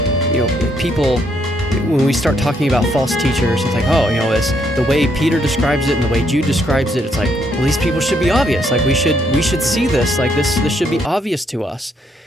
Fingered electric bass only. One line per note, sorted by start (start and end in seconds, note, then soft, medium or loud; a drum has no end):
0.05 0.45 F2 medium
0.49 0.60 D#2 medium
0.76 1.02 C2 medium
1.16 1.68 F2 medium
1.72 1.86 G#2 medium
2.00 2.14 A#2 medium
2.15 muted fingered electric bass stroke soft
2.27 2.41 G#2 medium
2.55 muted fingered electric bass stroke soft
2.70 2.81 G#2 medium
2.97 3.34 D#2 medium
3.38 3.63 F#2 medium
3.64 4.04 F#2 medium
4.07 4.19 D#2 medium
4.20 muted fingered electric bass stroke soft
4.35 4.47 B1 medium
4.48 4.88 C#2 medium
4.91 5.03 B1 medium
5.18 5.44 G#1 medium
5.59 6.10 C#2 medium
6.15 6.28 E2 medium
6.42 6.56 F#2 medium
6.57 muted fingered electric bass stroke soft
6.70 6.84 F2 medium
6.97 muted fingered electric bass stroke soft
7.13 7.24 F2 medium
7.40 7.77 C2 medium
7.80 8.06 D#2 medium
8.07 8.47 D#2 medium
8.50 8.62 F2 medium
8.63 muted fingered electric bass stroke soft
8.78 8.90 D#2 medium
8.91 9.30 F2 medium
9.33 9.45 D#2 medium
9.61 9.87 C2 medium
10.01 10.53 F2 medium
10.57 10.71 G#2 medium
10.84 10.98 A#2 medium
10.99 muted fingered electric bass stroke soft